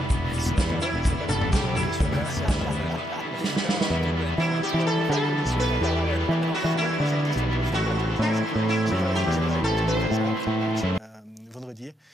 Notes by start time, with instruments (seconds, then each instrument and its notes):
Already playing: overdriven electric guitar G3 B3 E4, tonewheel organ G4 E5 B5
0.09 picked electric bass E1, overdriven electric guitar E3 G3 B3 E4, kick, floor tom, shaker
0.33 overdriven electric guitar G3 B3 E4, shaker
0.46 floor tom
0.57 picked electric bass E2, overdriven electric guitar E3 G3 B3 E4, kick, snare, shaker
0.70 floor tom
0.81 overdriven electric guitar E3 G3 B3 E4, sitar E4, shaker
0.94 picked electric bass E1
1.05 overdriven electric guitar E3 G3 B3 E4, kick, floor tom, shaker
1.28 picked electric bass G1, overdriven electric guitar E3 G3 B3 E4, sitar A4, mid tom, shaker
1.41 floor tom
1.52 overdriven electric guitar E3 G3 B3 E4, sitar G4, kick, snare, mid tom, shaker
1.64 picked electric bass B1
1.75 overdriven electric guitar B3 E4, sitar E4, floor tom, shaker
1.80 overdriven electric guitar G3
1.99 picked electric bass D2, overdriven electric guitar E3 G3 B3 E4, kick, floor tom, shaker
2.13 mid tom
2.23 overdriven electric guitar G3 B3 E4, shaker
2.37 floor tom
2.46 picked electric bass D2, overdriven electric guitar E3 G3 B3 E4, kick, snare, shaker
2.61 floor tom
2.70 overdriven electric guitar E3 G3 B3 E4, shaker
2.83 picked electric bass E2
2.94 overdriven electric guitar E3 G3 B3 E4
3.18 overdriven electric guitar E3 G3 B3 E4
3.42 overdriven electric guitar E3 G3 B3 E4, snare
3.56 snare
3.65 overdriven electric guitar G3 B3 E4, snare
3.81 snare
3.89 picked electric bass E2, overdriven electric guitar E3 G3 B3 E4, tonewheel organ G4 E5 B5
4.14 overdriven electric guitar E3 G3 B3 E4
4.38 picked electric bass E3, sitar E4
4.61 overdriven electric guitar G3 B3 E4, sitar G4
4.74 picked electric bass E3
4.87 sitar A4
5.09 picked electric bass D3, overdriven electric guitar G3 B3 E4, sitar A4
5.33 overdriven electric guitar E3 G3 B3 E4
5.45 picked electric bass B1
5.57 overdriven electric guitar G3 B3 E4, sitar B4
5.80 picked electric bass E2, overdriven electric guitar E3 G3 B3 E4, sitar G4
6.04 overdriven electric guitar E3 G3 B3 E4
6.29 picked electric bass E3
6.52 overdriven electric guitar G3 B3 E4, sitar F#4
6.64 picked electric bass E3
6.77 sitar E4
6.99 picked electric bass D3, overdriven electric guitar G3 B3 E4
7.23 overdriven electric guitar E3 G3 B3 E4
7.36 picked electric bass B1
7.48 overdriven electric guitar G3 B3 E4
7.72 picked electric bass A1, overdriven electric guitar A2 E3 A3 C4 E4, sitar F#4, tonewheel organ A4 C6
7.95 overdriven electric guitar A2 E3 A3 C4 E4
8.19 picked electric bass A2, sitar E4
8.43 overdriven electric guitar A3 C4 E4
8.56 picked electric bass A2
8.69 sitar E4
8.91 picked electric bass F#2, overdriven electric guitar A3 C4 E4
9.14 overdriven electric guitar E3 A3 C4 E4, sitar G4
9.27 picked electric bass E2
9.38 overdriven electric guitar A3 C4 E4
9.61 picked electric bass A1, overdriven electric guitar A2 E3 A3 C4 E4, sitar A4
9.85 overdriven electric guitar A2 E3 A3 C4 E4, sitar C5
10.11 picked electric bass A2
10.33 overdriven electric guitar A3 C4 E4
10.47 picked electric bass A2
10.81 picked electric bass F#2, overdriven electric guitar A3 C4 E4